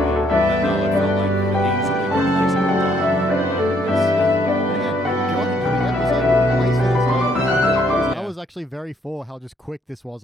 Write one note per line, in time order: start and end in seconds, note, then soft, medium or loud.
0.00 0.27 D2 medium
0.00 0.33 F#3 medium
0.00 0.30 A3 medium
0.00 0.25 D4 medium
0.16 0.31 A4 medium
0.29 2.08 G1 medium
0.29 2.07 G2 medium
0.29 2.08 G2 medium
0.29 0.88 E3 medium
0.29 0.60 B3 medium
0.29 0.96 B3 medium
0.29 0.60 D4 medium
0.29 0.89 E4 medium
0.29 0.60 B4 medium
0.29 0.61 D5 medium
0.29 0.96 E5 medium
0.29 0.88 E5 medium
0.29 0.89 E5 medium
0.29 0.59 G5 soft
0.62 1.11 D3 medium
0.62 0.94 D4 soft
0.62 0.95 G4 medium
0.62 0.94 G4 soft
0.62 0.97 C5 medium
0.62 0.93 D5 soft
0.92 1.53 D3 medium
0.92 1.41 G3 soft
0.92 1.26 A3 medium
0.92 1.23 B3 soft
0.92 1.22 D4 soft
0.92 2.12 F#4 soft
0.92 1.23 B4 soft
0.92 1.54 B4 medium
0.92 1.49 D5 medium
0.92 1.56 D5 medium
0.92 1.54 D5 medium
0.92 1.24 G5 soft
1.23 1.57 G3 medium
1.23 1.71 D4 soft
1.23 1.53 D4 soft
1.23 1.53 G4 soft
1.23 1.53 D5 soft
1.52 2.11 G3 medium
1.52 1.81 B3 soft
1.52 1.84 B3 medium
1.52 2.08 G4 medium
1.52 1.80 B4 soft
1.52 2.00 B4 soft
1.52 2.16 B4 medium
1.52 1.80 G5 soft
1.52 2.08 G5 medium
1.52 2.12 G5 medium
1.52 2.11 G5 medium
1.82 2.12 G3 soft
1.82 2.14 B3 medium
1.82 2.12 D4 soft
1.82 2.11 G4 medium
1.82 2.12 D5 soft
2.11 3.84 F#1 medium
2.11 3.83 F#2 medium
2.11 3.84 F#2 medium
2.11 2.54 A3 medium
2.11 2.72 C4 soft
2.11 2.39 C4 soft
2.11 3.84 E4 medium
2.11 2.52 A4 medium
2.11 3.31 A4 medium
2.11 2.39 C5 soft
2.11 2.40 F#5 soft
2.11 2.54 A5 medium
2.11 2.52 A5 medium
2.11 2.57 A5 medium
2.41 2.87 F#3 soft
2.41 2.70 D4 soft
2.41 2.70 A4 soft
2.41 2.70 D5 soft
2.54 2.69 G3 medium
2.54 2.69 G4 soft
2.54 2.69 G5 medium
2.54 2.72 G5 medium
2.54 2.69 G5 medium
2.69 2.98 F#3 medium
2.69 3.17 A3 soft
2.69 2.98 C4 soft
2.69 3.29 D4 soft
2.69 2.97 F#4 soft
2.69 2.99 C5 soft
2.69 2.96 F#5 medium
2.69 2.99 F#5 soft
2.69 2.99 F#5 medium
2.69 3.00 F#5 medium
2.98 3.28 E3 medium
2.98 3.28 D4 soft
2.98 3.30 D4 soft
2.98 3.27 E4 soft
2.98 3.28 A4 soft
2.98 3.30 D5 soft
2.98 3.28 E5 medium
2.98 3.32 E5 medium
2.98 3.27 E5 medium
3.26 3.86 D3 medium
3.26 3.59 B3 medium
3.26 3.55 C4 soft
3.26 3.60 B4 medium
3.26 3.56 C5 soft
3.26 3.76 C5 soft
3.26 3.88 D5 medium
3.26 3.90 D5 medium
3.26 3.84 D5 medium
3.31 3.85 D4 medium
3.31 3.57 F#5 soft
3.58 3.90 A3 medium
3.58 3.88 A3 soft
3.58 3.87 D4 soft
3.58 3.87 A4 soft
3.58 3.89 A4 soft
3.58 3.88 D5 soft
3.85 5.64 G1 medium
3.85 5.64 G2 medium
3.85 5.60 G2 medium
3.85 4.44 E3 medium
3.85 4.19 G3 medium
3.85 4.15 B3 soft
3.85 4.50 D4 soft
3.85 4.43 E4 medium
3.85 4.17 G4 soft
3.85 4.15 B4 soft
3.85 4.46 E5 medium
3.85 4.43 E5 medium
3.85 4.47 E5 medium
3.85 4.15 G5 soft
4.17 4.65 D3 soft
4.17 4.48 A3 medium
4.17 4.47 D4 soft
4.17 4.47 G4 soft
4.17 5.08 B4 medium
4.17 4.47 D5 soft
4.45 5.05 D3 medium
4.45 4.76 B3 soft
4.45 4.94 B3 soft
4.45 5.63 B3 medium
4.45 4.75 D4 soft
4.45 4.79 G4 soft
4.45 4.76 B4 soft
4.45 5.05 D5 medium
4.45 5.04 D5 medium
4.45 5.02 D5 soft
4.45 4.77 G5 soft
4.76 5.05 D4 soft
4.76 5.23 D4 soft
4.76 5.06 F#4 medium
4.76 5.05 G4 soft
4.76 5.05 D5 soft
5.04 5.63 F#3 medium
5.04 5.32 B3 soft
5.04 5.38 E4 medium
5.04 5.60 F#4 medium
5.04 5.36 A4 medium
5.04 5.32 B4 soft
5.04 5.53 B4 soft
5.04 5.37 F#5 medium
5.04 5.63 F#5 medium
5.04 5.59 F#5 medium
5.04 5.31 G5 soft
5.34 5.64 B3 soft
5.34 5.63 D4 soft
5.34 5.64 D4 medium
5.34 5.62 G4 soft
5.34 6.82 B4 medium
5.34 5.63 D5 soft
5.63 7.33 B1 medium
5.63 7.32 B2 medium
5.63 5.78 G3 medium
5.63 5.90 B3 soft
5.63 6.23 B3 soft
5.63 6.23 D4 soft
5.63 5.90 G4 soft
5.63 5.78 G4 soft
5.63 5.91 B4 soft
5.63 5.78 G5 medium
5.63 5.80 G5 medium
5.63 5.78 G5 medium
5.76 5.92 F#3 medium
5.76 5.91 F#5 soft
5.76 5.96 F#5 medium
5.80 5.94 F#4 soft
5.80 5.93 F#5 medium
5.90 6.39 B2 soft
5.90 6.07 E3 medium
5.90 6.22 D4 soft
5.90 6.22 B4 soft
5.90 6.21 D5 soft
5.90 6.06 E5 medium
5.90 6.07 E5 medium
5.94 6.07 E4 medium
5.94 6.10 E5 medium
6.04 6.21 D3 medium
6.04 6.20 D5 medium
6.08 6.22 D4 soft
6.08 6.26 D5 medium
6.08 6.22 D5 medium
6.19 6.50 E3 medium
6.19 6.80 A3 soft
6.19 6.50 B3 soft
6.19 6.68 B3 soft
6.19 6.49 E4 soft
6.19 7.09 F#4 soft
6.19 6.50 G4 soft
6.19 6.50 B4 soft
6.19 6.49 E5 medium
6.19 6.48 E5 medium
6.24 6.52 E5 medium
6.49 6.79 F#3 medium
6.49 6.78 D4 soft
6.49 6.97 D4 soft
6.49 6.77 F#4 soft
6.49 6.78 B4 soft
6.49 6.79 D5 soft
6.49 6.78 F#5 medium
6.49 6.77 F#5 medium
6.49 6.80 F#5 medium
6.78 6.93 G3 medium
6.78 7.16 G3 soft
6.78 7.05 B3 soft
6.78 7.05 G4 soft
6.78 6.93 G4 soft
6.78 6.95 B4 soft
6.78 7.05 B4 soft
6.78 7.17 D5 medium
6.78 6.96 G5 soft
6.78 6.93 G5 medium
6.78 6.92 G5 medium
6.94 7.08 B3 medium
6.94 7.08 B4 soft
6.94 7.08 B5 medium
6.94 7.10 B5 medium
6.94 7.08 B5 medium
7.06 7.35 B3 soft
7.06 7.22 C4 medium
7.06 7.36 D4 soft
7.06 7.35 B4 soft
7.06 7.35 D5 soft
7.06 7.22 C6 medium
7.06 7.24 C6 medium
7.06 7.22 C6 medium
7.10 7.22 C5 soft
7.21 7.36 D4 medium
7.21 7.35 D5 medium
7.21 7.34 D6 medium
7.21 7.36 D6 medium
7.21 7.39 D6 medium
7.34 8.13 C2 medium
7.34 8.13 C3 medium
7.34 7.61 G3 soft
7.34 7.87 G3 soft
7.34 7.49 E4 medium
7.34 8.13 E4 medium
7.34 7.61 G4 soft
7.34 7.95 C5 medium
7.34 7.49 E5 medium
7.34 7.61 G5 soft
7.34 7.49 E6 medium
7.34 7.50 E6 medium
7.34 7.51 E6 medium
7.48 7.62 F#4 medium
7.48 7.63 F#5 medium
7.48 7.62 F#6 medium
7.48 7.63 F#6 medium
7.48 7.66 F#6 medium
7.62 8.07 G2 soft
7.62 7.91 A3 soft
7.62 7.77 E4 medium
7.62 7.91 A4 soft
7.62 7.90 E5 soft
7.62 7.77 E5 medium
7.62 7.77 E6 medium
7.62 7.76 E6 medium
7.62 7.77 E6 medium
7.75 7.90 C4 medium
7.75 7.91 C5 soft
7.75 7.90 C6 medium
7.89 8.13 G3 soft
7.89 8.13 A3 soft
7.89 8.13 D4 medium
7.89 8.13 E4 soft
7.89 8.13 G4 soft
7.89 8.13 D5 soft
7.89 8.13 G5 soft
7.89 8.13 D6 medium
7.94 8.13 B4 medium